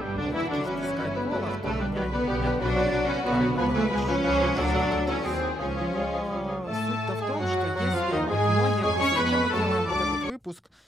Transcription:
Already playing: D4
0.01 G1 G2 B2 G3 G4
0.18 D2 D3 F#3 D4 D5
0.33 E2 E3 G3 E4 F#4 E5
0.50 D2 D3 F#3 D4 D5
0.66 G1 E3 F#3 C#4 E4 F#4 B4 C#5 D5
0.81 F#3 F#4 B4 D5
0.98 G1 F#3 F#4 B4 D5
1.14 D3 F#3 B3 F#4 B4 D5
1.31 G1 C#3 F#3 A3 F#4 A4 B4 D5
1.47 F#3 F#4 B4 D5
1.63 B1 C#3 G3 A3 D4 G4 A4 B4 D5
1.80 B2 G3 G4 B4 D5
1.95 B1 A2 F#3 G3 F#4 G4 B4 D5
2.11 D3 G3 B3 G4 B4 D5
2.27 B1 G3 G4 B4 D5
2.44 G3 G4 B4 D5
2.60 B1 F#3 D4 F#4 B4 D5
2.76 F#3 F#4 B4 D5
2.92 B1 F#3 F#4 B4 D5
3.08 E3 F#3 C#4 F#4 B4 C#5 D5
3.24 B1 D3 F#3 B3 F#4 B4 D5
3.40 F#3 F#4 B4 D5
3.56 C#2 F3 B3 F4 B4 G#5
3.74 C#3 F3 A3 F4 A4 B4 G#5
3.90 C#2 B2 F3 G#3 F4 G#4 B4 G#5
4.07 F3 C#4 F4 B4 C#5 G#5
4.24 C#2 F3 F4 G#4 B4 G#5
4.40 F3 F4 B4 G#5
4.56 D2 F#3 D4 F#4 A4 D5 F#5
4.72 F#3 F#4 A4 F#5
4.90 D2 F#3 F#4 A4 F#5
5.07 E3 F#3 C#4 F#4 A4 C#5 F#5
5.24 D#2 D#3 F#3 C4 F#4 G#4 C5 G#5
5.41 F#3 F#4 G#4 G#5
5.59 C#2 F3 C#4 F4 G#4 C#5 G#5
5.77 F3 F4 G#4 G#5
5.95 C#2 F3 F4 G#4 G#5
6.12 F3 F4 G#4 G#5
6.30 C#2 F3 F4 G#4 G#5
6.48 F3 F4 G#4 G#5
6.66 A2 A3 A4 A5
7.21 G#2 G#3 G#4 G#5
7.39 F#2 F#3 F#4 F#5
7.75 F#2 F#3 F#4 F#5
7.93 F2 F3 F4 F5
8.12 D#2 D#3 D#4 D#5
8.29 G#2 G#3 G#4 G#5
8.82 F2 G#3 C#4 G#4 G#5 C#6
8.99 G#3 C#4 C#5 C#6
9.17 F2 G#3 B3 B4 B5 C#6
9.35 G#3 C#6
9.53 F#2 F#3 A3 C#4 A4 A5 C#6
9.71 F#3 C#6
9.88 C#2 F#3 A3 D4 F#4 D5 A5 D6
10.06 F#3 A5
10.24 C#2 F#3 G#3 C#4 C#5 A5 C#6

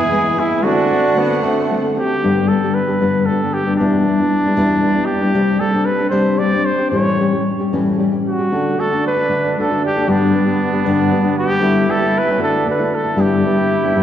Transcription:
Already playing: E2 B2 G#3 B3 E4 G#4 B4 G#5
0.10 E3 G#3 B3 E4
0.37 E3 G#3 B3 E4
0.63 D3 A3 C4 D4 F#4 F#5
0.67 D4 C5
0.91 A3 C4 F#4
1.16 D3 A3 B3 C4 F#4
1.43 D3 A3 C4 F#4
1.71 D3 A3 C4 F#4
1.96 A3 C4 F#4 G4
2.23 G2 D3 G3 B3 D4 G4
2.48 G3 B3 D4 G4 A4
2.64 G3 B3 D4 G4
2.74 B4
2.88 G3 B3 D4 G4
3.01 G2 D3 G3 B3 D4 G4
3.26 G3 B3 D4 G4 A4
3.42 G3 B3 D4 G4
3.54 G4
3.66 G3 B3 D4 G4
3.76 E2 G3 B3 D4
3.81 B2 E4
4.08 G3 B3 D4 E4
4.20 G3 B3 D4 E4
4.46 G3 B3 D4 E4
4.56 E2 B2 G3 B3 D4 E4
4.83 G3 B3 D4 E4
4.95 G3 B3 D4 E4
5.06 G4
5.21 G3 B3 D4 E4
5.34 C3 G3 C4 D4 G4
5.59 G3 C4 D4 G4 A4
5.73 C4 D4 G4
5.86 B4
5.99 C4 D4 G4
6.10 C3 G3 C4 D4 G4 C5
6.39 G3 C4 D4 G4 D5
6.53 C4 D4 G4
6.65 C5
6.79 C4 D4 G4
6.90 A2 E3 G3 C#4 G4 C#5
7.19 E3 G3 C#4 G4
7.33 G3 C#4 G4
7.60 G3 C#4 G4
7.73 A2 E3 G3 C#4 G4
7.98 E3 G3 C#4 G4
8.12 G3 C#4 G4
8.28 F#4
8.39 G3 C#4 G4
8.52 D3 A3 D4 F#4
8.78 D3 A3 D4 F#4 A4
8.92 A3 D4 F#4
9.07 B4
9.17 A3 D4 F#4
9.29 D3 A3 D4 F#4
9.58 D3 A3 D4 F#4 A4
9.71 A3 D4 F#4
9.85 G4
9.96 A3 D4 F#4
10.07 G2 D3 G3 B3 D4 G4
10.34 G3 B3 D4 G4
10.46 G3 B3 D4 G4
10.73 G3 B3 D4 G4
10.85 G2 D3 G3 B3 D4 G4
11.11 G3 B3 D4 G4
11.23 G3 B3 D4 G4
11.39 G4
11.47 G3 B3 D4 G4
11.60 D3 G3 B3 E4 G4
11.88 D3 G3 B3 G4 A4
11.99 G3 B3 G4
12.18 B4
12.25 G3 B3 G4
12.31 C#4
12.37 D3 A3 D4 E4 F#4
12.43 A4
12.66 D3 A3 E4 F#4 B4
12.79 A3 E4 F#4
12.95 A4
13.03 A3 E4 F#4
13.15 G2 D3 G3 B3 D4 E4 G4
13.21 G4
13.45 G3 B3 D4 G4
13.58 G3 B3 D4 G4
13.84 G3 B3 D4 G4
13.96 G2 D3 G3 B3 D4 G4

